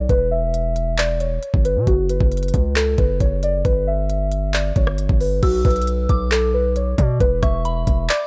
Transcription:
0.09 1.39 E1 loud
0.09 0.28 B4 loud
0.09 kick loud
0.09 closed hi-hat medium
0.31 0.94 E5 medium
0.54 closed hi-hat medium
0.76 closed hi-hat medium
0.98 1.17 D5 medium
0.98 clap loud
0.98 closed hi-hat medium
1.20 1.62 C#5 medium
1.20 closed hi-hat medium
1.43 closed hi-hat medium
1.54 1.78 G1 loud
1.54 kick loud
1.65 1.84 B4 medium
1.65 closed hi-hat medium
1.76 1.87 B2 loud
1.87 2.19 F#1 loud
1.87 2.06 F#4 loud
1.87 kick loud
1.87 closed hi-hat medium
2.09 2.72 B4 medium
2.09 closed hi-hat medium
2.21 2.53 F#1 loud
2.21 kick loud
2.32 closed hi-hat medium
2.37 closed hi-hat medium
2.43 closed hi-hat medium
2.48 closed hi-hat medium
2.54 2.97 C#2 loud
2.54 kick medium
2.54 closed hi-hat medium
2.76 2.95 A4 medium
2.76 clap loud
2.76 closed hi-hat medium
2.98 3.20 F#1 loud
2.98 3.17 B4 medium
2.98 kick loud
2.98 closed hi-hat medium
3.20 3.63 F#1 loud
3.20 3.39 C#5 medium
3.20 kick medium
3.20 closed hi-hat medium
3.43 3.62 D5 medium
3.43 closed hi-hat medium
3.65 4.72 G1 loud
3.65 3.84 B4 loud
3.65 kick loud
3.65 closed hi-hat medium
3.87 4.50 E5 medium
4.10 closed hi-hat medium
4.32 closed hi-hat medium
4.54 4.72 D5 medium
4.54 clap loud
4.54 closed hi-hat medium
4.76 5.08 G1 loud
4.76 5.18 C#5 medium
4.76 kick loud
4.76 closed hi-hat medium
4.87 cross-stick medium
4.98 closed hi-hat medium
5.09 5.41 G1 loud
5.09 kick loud
5.20 5.39 B4 medium
5.20 open hi-hat medium
5.43 5.64 B1 loud
5.43 5.61 F#4 loud
5.43 6.05 E6 loud
5.43 kick loud
5.43 closed hi-hat medium
5.43 crash loud
5.65 6.08 B1 loud
5.65 6.28 B4 medium
5.65 kick loud
5.65 closed hi-hat medium
5.70 closed hi-hat medium
5.76 closed hi-hat medium
5.82 closed hi-hat medium
5.87 closed hi-hat medium
6.09 6.95 B1 loud
6.09 7.17 D6 medium
6.09 kick medium
6.09 closed hi-hat medium
6.31 6.50 A4 medium
6.31 clap loud
6.31 closed hi-hat medium
6.54 6.73 B4 medium
6.76 6.95 C#5 medium
6.76 closed hi-hat medium
6.98 7.20 B2 loud
6.98 7.17 D5 medium
6.98 kick loud
6.98 closed hi-hat medium
7.20 7.42 E1 loud
7.20 7.39 B4 loud
7.20 kick loud
7.20 closed hi-hat medium
7.42 7.85 E1 loud
7.42 8.05 E5 medium
7.42 7.64 C#6 medium
7.42 kick loud
7.42 cross-stick medium
7.42 closed hi-hat medium
7.65 8.07 B5 medium
7.65 closed hi-hat medium
7.87 8.09 E1 loud
7.87 kick medium
7.87 closed hi-hat medium
8.09 8.26 D5 medium
8.09 8.26 D6 medium
8.09 clap loud
8.09 closed hi-hat medium

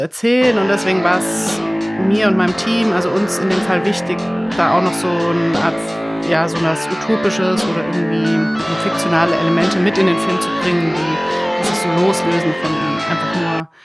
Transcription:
0.42 1.30 A1 medium
0.42 2.46 A2 medium
0.42 2.46 E3 medium
0.42 2.47 A3 medium
0.42 2.46 C#4 medium
0.42 2.47 E4 medium
0.42 2.48 A4 medium
0.42 kick medium
0.42 closed hi-hat medium
0.78 closed hi-hat medium
1.13 closed hi-hat soft
1.46 2.32 A1 medium
1.46 kick medium
1.46 snare medium
1.46 closed hi-hat medium
1.81 closed hi-hat medium
2.15 closed hi-hat medium
2.47 3.34 F1 medium
2.47 4.50 F3 medium
2.47 4.51 A3 medium
2.47 4.50 C4 medium
2.47 4.51 F4 medium
2.47 4.52 A4 medium
2.47 kick loud
2.47 closed hi-hat medium
2.82 closed hi-hat medium
3.16 closed hi-hat soft
3.50 4.36 F1 medium
3.50 kick medium
3.50 snare loud
3.50 closed hi-hat medium
3.84 closed hi-hat soft
4.18 closed hi-hat medium
4.50 5.38 A1 medium
4.50 6.53 A2 medium
4.50 6.54 E3 medium
4.50 6.56 A3 medium
4.50 6.54 C#4 medium
4.50 6.54 E4 medium
4.50 6.57 A4 medium
4.50 kick loud
4.50 closed hi-hat medium
4.86 closed hi-hat medium
5.20 closed hi-hat soft
5.53 6.39 A1 medium
5.53 kick medium
5.53 snare medium
5.53 closed hi-hat medium
5.88 closed hi-hat soft
6.22 closed hi-hat medium
6.55 7.42 D2 medium
6.55 8.57 D3 medium
6.55 8.58 A3 medium
6.55 8.58 D4 medium
6.55 8.58 F#4 medium
6.55 8.59 A4 medium
6.55 kick loud
6.55 closed hi-hat medium
6.90 closed hi-hat medium
7.23 closed hi-hat soft
7.57 8.44 D2 medium
7.57 snare medium
7.57 closed hi-hat medium
7.93 closed hi-hat soft
8.25 8.56 F#5 medium
8.25 closed hi-hat medium
8.56 9.45 A1 medium
8.56 9.27 A2 medium
8.56 9.25 E3 medium
8.56 8.94 A3 medium
8.56 8.89 E5 medium
8.56 kick loud
8.56 tambourine medium
8.60 8.93 C#4 medium
8.60 8.92 E4 loud
8.60 crash medium
8.76 tambourine soft
8.92 9.27 A3 medium
8.92 9.27 C#4 medium
8.92 9.28 E4 medium
8.92 9.26 D5 medium
8.92 closed hi-hat medium
9.26 9.61 E3 medium
9.26 9.62 A3 medium
9.26 9.60 C#4 medium
9.26 9.59 E4 medium
9.26 9.62 C#5 medium
9.26 closed hi-hat soft
9.60 10.47 A1 medium
9.60 10.62 A2 medium
9.60 10.59 E3 medium
9.60 10.29 A3 medium
9.60 10.28 C#4 medium
9.60 10.26 E4 medium
9.60 9.69 E5 medium
9.60 snare loud
9.60 closed hi-hat medium
9.60 tambourine medium
9.94 10.60 C#5 medium
9.94 closed hi-hat medium
10.27 10.61 A3 medium
10.27 10.61 C#4 medium
10.27 10.60 E4 medium
10.27 closed hi-hat medium
10.46 tambourine soft
10.60 11.48 F1 medium
10.60 11.27 F3 medium
10.60 10.96 A3 medium
10.60 10.95 C4 medium
10.60 10.94 F4 loud
10.60 10.70 C5 medium
10.60 kick loud
10.60 closed hi-hat medium
10.60 tambourine medium
10.80 tambourine soft
10.94 11.29 A3 medium
10.94 11.29 C4 medium
10.94 11.29 F4 medium
10.94 11.47 B4 medium
10.94 closed hi-hat medium
11.28 11.64 F3 medium
11.28 11.64 A3 medium
11.28 11.63 C4 medium
11.28 11.62 F4 medium
11.28 closed hi-hat medium
11.47 11.62 A4 medium
11.62 12.49 F1 medium
11.62 12.64 F3 medium
11.62 12.33 A3 medium
11.62 12.32 C4 medium
11.62 12.31 F4 medium
11.62 12.35 A4 medium
11.62 snare medium
11.62 closed hi-hat medium
11.62 tambourine medium
11.97 closed hi-hat medium
12.31 12.66 A3 medium
12.31 12.64 C4 medium
12.31 12.64 F4 medium
12.31 closed hi-hat medium
12.31 tambourine soft
12.48 tambourine soft
12.63 13.50 A1 medium
12.63 13.33 A2 medium
12.63 13.31 E3 medium
12.63 13.01 A3 medium
12.63 12.98 E4 medium
12.63 12.96 C#5 medium
12.63 kick loud
12.63 closed hi-hat medium
12.63 tambourine medium
12.67 12.99 C#4 medium
12.81 tambourine soft
12.97 13.33 A3 medium
12.97 13.33 C#4 medium
12.97 13.33 E4 medium
12.97 13.33 E5 medium
12.97 closed hi-hat medium
13.31 13.60 E3 medium
13.31 13.60 A3 medium
13.31 13.60 C#4 medium
13.31 13.60 A5 loud
13.31 closed hi-hat medium
13.35 13.60 E4 medium

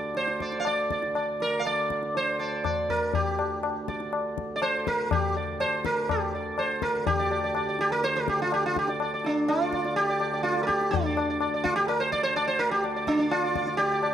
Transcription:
0.00 7.06 D2 medium
0.00 7.06 D3 medium
0.00 0.15 D5 soft
0.15 0.61 C5 medium
0.15 tabla te medium
0.28 tabla te medium
0.40 0.59 D5 soft
0.40 tabla ke medium
0.52 tabla te medium
0.60 0.66 F5 medium
0.65 0.91 D5 medium
0.65 tabla na medium
0.90 1.15 D5 soft
0.90 tabla ke medium
1.02 tabla te medium
1.15 1.39 D5 soft
1.15 tabla na medium
1.40 1.60 A#4 medium
1.40 tabla te medium
1.59 1.66 F5 medium
1.65 2.16 D5 medium
1.65 tabla na medium
1.90 tabla ke medium
2.03 tabla te medium
2.15 2.92 C5 medium
2.15 tabla tin medium
2.39 2.63 D5 soft
2.39 tabla na medium
2.64 2.87 D5 soft
2.64 tabla na medium
2.64 tabla ge medium
2.89 3.14 A#4 medium
2.89 tabla ge medium
3.13 3.84 G4 medium
3.13 tabla tin loud
3.13 tabla ge medium
3.39 tabla na medium
3.63 tabla na medium
3.88 4.11 D5 soft
3.88 tabla ke medium
4.00 tabla te medium
4.13 tabla na medium
4.38 tabla ke medium
4.56 4.62 D5 medium
4.62 4.87 C5 medium
4.62 tabla na medium
4.87 5.12 A#4 medium
4.87 tabla ke medium
5.11 5.35 G4 medium
5.11 tabla na medium
5.11 tabla ge medium
5.37 5.59 D5 soft
5.60 5.83 C5 medium
5.60 tabla na medium
5.85 6.10 A#4 medium
5.85 tabla ke medium
6.09 6.33 G4 medium
6.09 tabla na medium
6.09 tabla ge medium
6.35 6.57 D5 soft
6.58 6.83 C5 medium
6.58 tabla na medium
6.82 7.06 A#4 medium
6.82 tabla ke medium
7.06 14.13 D2 medium
7.06 14.13 D3 medium
7.06 7.76 G4 medium
7.06 tabla tin loud
7.06 tabla ge loud
7.19 7.30 D5 soft
7.31 7.43 D5 soft
7.31 tabla na medium
7.44 7.55 D5 soft
7.55 7.67 D5 soft
7.55 tabla na medium
7.69 7.91 D5 soft
7.79 7.92 G4 medium
7.79 tabla te medium
7.92 8.04 A#4 medium
8.04 8.16 C5 loud
8.04 tabla te medium
8.16 8.29 A#4 medium
8.16 tabla te medium
8.28 8.41 G4 medium
8.28 tabla ke medium
8.40 8.53 F4 medium
8.40 tabla te medium
8.52 8.65 G4 medium
8.52 tabla na medium
8.66 8.78 F4 medium
8.76 8.89 G4 medium
8.76 tabla ke medium
8.88 9.01 D5 soft
8.88 tabla te medium
9.00 9.13 D5 soft
9.00 tabla na medium
9.14 9.36 D5 soft
9.25 9.48 D4 medium
9.25 tabla te medium
9.48 9.96 F4 medium
9.48 tabla na medium
9.62 9.73 D5 soft
9.73 9.84 D5 soft
9.73 tabla ke medium
9.85 10.07 D5 soft
9.85 tabla te medium
9.96 10.43 G4 medium
9.96 tabla tin medium
10.10 10.20 D5 soft
10.20 10.32 D5 soft
10.20 tabla na medium
10.33 10.56 D5 soft
10.43 10.62 F4 medium
10.43 tabla te medium
10.57 tabla te medium
10.63 10.93 G4 medium
10.63 10.66 A#4 medium
10.69 tabla ke medium
10.81 tabla te medium
10.91 11.66 D4 medium
10.91 tabla tin loud
10.91 tabla ge loud
11.06 11.17 D5 soft
11.17 11.29 D5 soft
11.17 tabla na medium
11.30 11.40 D5 soft
11.41 11.53 D5 soft
11.41 tabla na medium
11.54 11.76 D5 soft
11.64 11.75 F4 medium
11.64 tabla ke medium
11.76 11.88 G4 loud
11.76 tabla te medium
11.88 12.01 A#4 medium
11.88 tabla na medium
12.00 12.12 C5 medium
12.12 12.23 D5 medium
12.12 tabla ke medium
12.23 12.36 C5 loud
12.36 12.47 D5 medium
12.36 tabla na medium
12.48 12.60 C5 loud
12.59 12.71 A#4 medium
12.59 tabla te medium
12.71 12.83 G4 medium
12.84 12.95 D5 soft
12.84 tabla na medium
12.96 13.18 D5 soft
13.07 13.30 D4 medium
13.07 tabla ke medium
13.19 13.42 D5 soft
13.19 tabla te medium
13.31 13.77 F4 medium
13.31 tabla na medium
13.44 13.54 D5 soft
13.55 13.66 D5 soft
13.55 tabla ke medium
13.67 13.90 D5 soft
13.67 tabla te medium
13.77 14.13 G4 loud
13.77 tabla tin medium
13.91 14.02 D5 soft
14.03 14.13 D5 soft
14.03 tabla na medium

